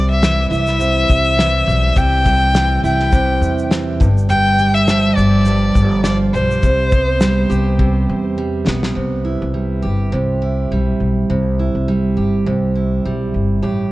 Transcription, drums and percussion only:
0.23 snare, shaker
0.53 shaker
0.67 snare, shaker
0.80 shaker
1.10 kick, shaker
1.39 snare, shaker
1.69 shaker
1.97 kick, shaker
2.25 kick, shaker
2.55 snare, shaker
2.85 shaker
3.00 snare
3.12 kick, shaker
3.42 shaker
3.58 shaker
3.71 snare, shaker
4.01 kick, shaker
4.18 shaker
4.30 shaker
4.58 shaker
4.75 shaker
4.88 snare, shaker
5.18 shaker
5.45 shaker
5.76 kick, shaker
6.04 snare, shaker
6.34 shaker
6.51 shaker
6.63 kick, shaker
6.91 kick, shaker
7.21 snare, shaker
7.51 shaker
7.79 kick
8.67 snare
8.83 snare

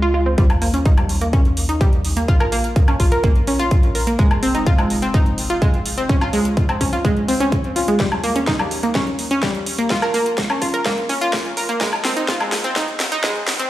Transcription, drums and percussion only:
0.38 kick, closed hi-hat
0.50 closed hi-hat, high woodblock
0.62 open hi-hat
0.74 closed hi-hat
0.85 kick, closed hi-hat
0.98 closed hi-hat, high woodblock
1.09 open hi-hat
1.21 closed hi-hat
1.33 kick, closed hi-hat
1.45 closed hi-hat
1.57 open hi-hat
1.69 closed hi-hat
1.81 kick, closed hi-hat
1.93 closed hi-hat
2.05 open hi-hat
2.17 closed hi-hat
2.28 kick, closed hi-hat
2.40 closed hi-hat, high woodblock
2.52 open hi-hat
2.64 closed hi-hat
2.76 kick, closed hi-hat
2.88 closed hi-hat, high woodblock
3.00 kick, open hi-hat
3.12 closed hi-hat
3.24 kick, closed hi-hat
3.36 closed hi-hat
3.47 open hi-hat
3.59 closed hi-hat
3.71 kick, closed hi-hat
3.83 closed hi-hat
3.95 open hi-hat
4.07 closed hi-hat
4.19 kick, closed hi-hat
4.31 closed hi-hat, high woodblock
4.43 open hi-hat
4.55 closed hi-hat
4.67 kick, closed hi-hat
4.79 closed hi-hat, high woodblock
4.90 open hi-hat
5.02 closed hi-hat
5.14 kick, closed hi-hat
5.26 closed hi-hat
5.38 open hi-hat
5.50 closed hi-hat
5.62 kick, closed hi-hat
5.74 closed hi-hat
5.86 open hi-hat
5.98 closed hi-hat
6.09 kick, closed hi-hat
6.21 closed hi-hat, high woodblock
6.33 open hi-hat
6.45 closed hi-hat
6.57 kick, closed hi-hat
6.69 closed hi-hat, high woodblock
6.81 kick, open hi-hat
6.93 closed hi-hat
7.05 kick, closed hi-hat
7.17 closed hi-hat
7.28 open hi-hat
7.40 closed hi-hat
7.52 kick, closed hi-hat
7.64 closed hi-hat
7.76 open hi-hat
7.88 closed hi-hat
8.00 kick, snare, closed hi-hat
8.12 closed hi-hat, high woodblock
8.24 open hi-hat
8.36 closed hi-hat
8.47 kick, snare, closed hi-hat
8.59 closed hi-hat, high woodblock
8.71 open hi-hat
8.83 closed hi-hat
8.95 kick, snare, closed hi-hat
9.07 closed hi-hat
9.19 open hi-hat
9.31 closed hi-hat
9.43 kick, snare, closed hi-hat
9.55 closed hi-hat
9.66 open hi-hat
9.78 closed hi-hat
9.90 kick, snare, closed hi-hat
10.02 closed hi-hat, high woodblock
10.14 open hi-hat
10.26 closed hi-hat
10.38 kick, snare, closed hi-hat
10.50 closed hi-hat, high woodblock
10.62 kick, open hi-hat
10.74 closed hi-hat
10.86 kick, snare, closed hi-hat
10.98 closed hi-hat
11.09 open hi-hat
11.21 closed hi-hat
11.33 kick, snare, closed hi-hat
11.45 closed hi-hat
11.57 open hi-hat
11.69 closed hi-hat
11.81 kick, snare, closed hi-hat
11.93 closed hi-hat, high woodblock
12.05 snare, open hi-hat
12.17 closed hi-hat
12.28 kick, snare, closed hi-hat
12.40 closed hi-hat, high woodblock
12.52 snare, open hi-hat
12.64 closed hi-hat
12.76 kick, snare, closed hi-hat
12.88 closed hi-hat
13.00 snare, open hi-hat
13.12 closed hi-hat
13.24 kick, snare, closed hi-hat
13.36 closed hi-hat
13.48 snare, open hi-hat
13.59 closed hi-hat

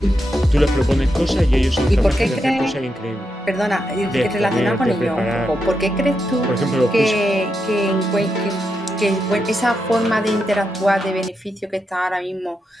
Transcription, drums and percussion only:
0.09 tambourine
0.18 snare, open hi-hat
0.33 snare, tambourine
0.43 kick, ride, tambourine
0.57 cross-stick, open hi-hat, tambourine
0.67 open hi-hat, ride
0.81 kick, cross-stick, snare, tambourine
0.91 kick, snare, ride, tambourine
1.05 snare, tambourine
1.15 open hi-hat, ride
1.29 tambourine
1.38 kick, snare, ride, tambourine
1.53 snare, ride, tambourine
1.63 open hi-hat, ride
1.76 tambourine
1.87 kick, snare, tambourine
2.01 snare, ride, tambourine
2.11 snare, open hi-hat, ride
2.25 snare, tambourine
2.35 crash, ride
2.59 snare, ride
2.73 ride
2.83 ride
3.07 ride
3.31 ride
3.54 snare, ride
3.69 ride
3.79 ride
4.02 snare, open hi-hat
4.17 snare
4.27 ride
4.51 ride
4.66 snare
4.75 ride
4.90 snare
5.00 ride
5.23 ride
5.47 ride
5.71 ride
5.95 ride
6.10 snare
6.19 ride, tambourine
6.33 tambourine
6.43 snare, ride
6.57 ride, tambourine
6.67 ride, tambourine
6.80 tambourine
6.91 ride
7.06 tambourine
7.15 ride, tambourine
7.29 tambourine
7.39 snare, ride
7.53 ride, tambourine
7.63 ride, tambourine
7.78 tambourine
7.87 snare, open hi-hat
8.01 snare, tambourine
8.11 ride, tambourine
8.24 tambourine
8.35 ride
8.49 snare, tambourine
8.59 ride, tambourine
8.73 snare, tambourine
8.83 ride
8.97 tambourine
9.07 ride, tambourine
9.20 tambourine
9.32 ride
9.45 tambourine
9.55 ride, tambourine
9.70 tambourine
9.78 ride
9.92 snare, tambourine
10.03 clap
10.17 cross-stick
10.27 open hi-hat
10.41 cross-stick
10.51 clap
10.75 open hi-hat
10.99 clap
11.23 open hi-hat

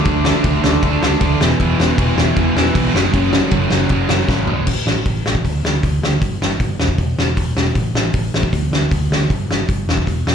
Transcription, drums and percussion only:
0.05 kick, crash
0.25 snare
0.44 kick, crash
0.64 snare
0.83 kick, crash
1.03 snare
1.21 kick, crash
1.41 snare
1.60 kick, crash
1.80 snare
1.98 kick, crash
2.18 snare
2.37 kick, crash
2.57 snare
2.75 kick, crash
2.96 snare
3.14 kick, crash
3.33 snare
3.51 kick, crash
3.71 snare
3.89 kick, crash
4.09 snare
4.29 kick, snare
4.47 floor tom
4.67 kick, crash
4.87 snare
5.06 kick, open hi-hat
5.26 snare
5.35 kick
5.45 kick, open hi-hat
5.65 snare
5.83 kick, open hi-hat
6.03 snare
6.22 kick, open hi-hat
6.42 snare
6.60 kick, open hi-hat
6.80 snare
6.89 kick
6.98 kick, open hi-hat
7.19 snare
7.37 kick, open hi-hat
7.57 snare
7.75 kick, open hi-hat
7.95 snare
8.14 kick, open hi-hat
8.34 snare
8.43 kick
8.53 kick, open hi-hat
8.73 snare
8.91 kick, open hi-hat
9.12 snare
9.30 kick, open hi-hat
9.51 snare
9.69 kick, open hi-hat
9.89 snare
9.97 kick
10.07 kick, open hi-hat
10.27 snare

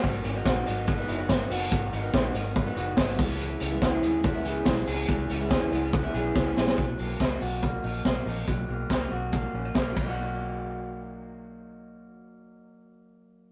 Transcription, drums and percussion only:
0.03 kick, open hi-hat
0.24 hi-hat pedal, open hi-hat
0.45 kick, snare, hi-hat pedal, open hi-hat
0.66 hi-hat pedal, open hi-hat
0.87 kick, hi-hat pedal, open hi-hat
1.08 hi-hat pedal, open hi-hat
1.29 kick, snare, hi-hat pedal, open hi-hat
1.51 hi-hat pedal, open hi-hat
1.72 kick, hi-hat pedal, open hi-hat
1.92 hi-hat pedal, open hi-hat
2.13 kick, snare, hi-hat pedal, open hi-hat
2.34 hi-hat pedal, open hi-hat
2.55 kick, hi-hat pedal, open hi-hat
2.76 hi-hat pedal, open hi-hat
2.97 kick, snare, hi-hat pedal, open hi-hat
3.19 kick, hi-hat pedal, open hi-hat
3.39 hi-hat pedal, open hi-hat
3.60 hi-hat pedal, open hi-hat
3.81 kick, snare, hi-hat pedal, open hi-hat
4.02 hi-hat pedal, open hi-hat
4.23 kick, hi-hat pedal, open hi-hat
4.45 hi-hat pedal, open hi-hat
4.65 kick, snare, hi-hat pedal, open hi-hat
4.87 hi-hat pedal, open hi-hat
5.08 kick, hi-hat pedal, open hi-hat
5.29 hi-hat pedal, open hi-hat
5.50 kick, snare, hi-hat pedal, open hi-hat
5.72 hi-hat pedal, open hi-hat
5.92 kick, hi-hat pedal, open hi-hat
6.14 hi-hat pedal, open hi-hat
6.36 kick, snare
6.57 snare
6.67 snare
6.78 kick, closed hi-hat
6.99 open hi-hat
7.20 kick, snare, closed hi-hat
7.41 open hi-hat
7.62 kick, closed hi-hat
7.84 open hi-hat
8.05 kick, snare, closed hi-hat
8.27 open hi-hat
8.48 kick, closed hi-hat
8.90 kick, snare, closed hi-hat
9.32 kick, closed hi-hat
9.75 kick, snare, closed hi-hat
9.97 kick, ride

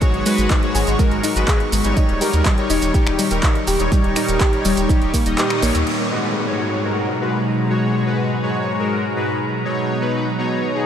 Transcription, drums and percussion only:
0.01 kick, closed hi-hat, maracas
0.14 closed hi-hat
0.26 open hi-hat, maracas
0.38 closed hi-hat, maracas
0.50 kick, clap, closed hi-hat, maracas
0.63 closed hi-hat
0.75 open hi-hat, maracas
0.87 closed hi-hat, maracas
0.99 kick, closed hi-hat, maracas
1.11 closed hi-hat
1.23 open hi-hat, maracas
1.36 closed hi-hat, maracas
1.48 kick, clap, closed hi-hat, maracas
1.60 closed hi-hat
1.72 open hi-hat, maracas
1.84 closed hi-hat, maracas
1.96 kick, closed hi-hat, maracas
2.09 closed hi-hat
2.21 open hi-hat, maracas
2.33 closed hi-hat, maracas
2.45 kick, clap, closed hi-hat, maracas
2.58 closed hi-hat
2.70 open hi-hat, maracas
2.82 closed hi-hat, maracas
2.94 kick, closed hi-hat, maracas
3.07 finger snap, closed hi-hat
3.19 open hi-hat, maracas
3.31 closed hi-hat, maracas
3.43 kick, clap, closed hi-hat, maracas
3.55 closed hi-hat
3.67 open hi-hat, maracas
3.79 closed hi-hat, maracas
3.92 kick, closed hi-hat, maracas
4.04 closed hi-hat
4.16 finger snap, open hi-hat, maracas
4.28 closed hi-hat, maracas
4.40 kick, clap, closed hi-hat, maracas
4.53 closed hi-hat
4.65 open hi-hat, maracas
4.77 closed hi-hat, maracas
4.89 kick, closed hi-hat, maracas
5.02 closed hi-hat
5.14 kick, open hi-hat, maracas
5.26 closed hi-hat, maracas
5.38 clap, closed hi-hat, maracas
5.50 finger snap, closed hi-hat
5.62 open hi-hat, maracas
5.75 closed hi-hat, maracas
5.87 crash

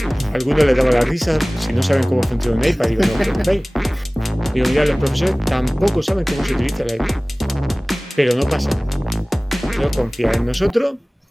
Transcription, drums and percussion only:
0.10 kick
0.20 closed hi-hat
0.40 closed hi-hat
0.61 kick, closed hi-hat
0.81 closed hi-hat
0.92 closed hi-hat
1.01 closed hi-hat
1.21 kick, closed hi-hat
1.42 snare, clap, closed hi-hat
1.62 closed hi-hat
1.82 closed hi-hat
1.93 closed hi-hat
2.03 closed hi-hat
2.23 kick, closed hi-hat
2.43 closed hi-hat
2.63 closed hi-hat
2.84 kick, closed hi-hat
3.04 snare, clap, closed hi-hat
3.24 closed hi-hat
3.35 kick
3.44 closed hi-hat
3.65 closed hi-hat
3.85 kick, closed hi-hat
4.05 closed hi-hat
4.25 closed hi-hat
4.46 kick, closed hi-hat
4.66 snare, clap, closed hi-hat
4.86 closed hi-hat
5.07 closed hi-hat
5.27 closed hi-hat
5.47 kick, closed hi-hat
5.67 closed hi-hat
5.88 closed hi-hat
6.08 kick, closed hi-hat
6.28 snare, clap, closed hi-hat
6.48 closed hi-hat
6.59 kick
6.69 closed hi-hat
6.89 closed hi-hat
7.09 kick, closed hi-hat
7.30 closed hi-hat
7.40 closed hi-hat
7.50 closed hi-hat
7.70 kick, closed hi-hat
7.90 snare, clap, closed hi-hat
8.11 closed hi-hat
8.31 closed hi-hat
8.42 closed hi-hat
8.51 closed hi-hat
8.71 kick, closed hi-hat
8.92 closed hi-hat
9.12 closed hi-hat
9.32 kick, closed hi-hat
9.53 snare, clap, closed hi-hat
9.73 closed hi-hat
9.83 kick
9.93 closed hi-hat
10.13 closed hi-hat
10.34 kick, closed hi-hat
10.54 closed hi-hat

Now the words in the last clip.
algunos les daba la risa, si no saben cómo funciona un iPad, digo, no os preocupéis. Digo, mira, los profesores tampoco saben cómo se utiliza el iPad. Pero no pasa nada. Vosotros confiáis en nosotros,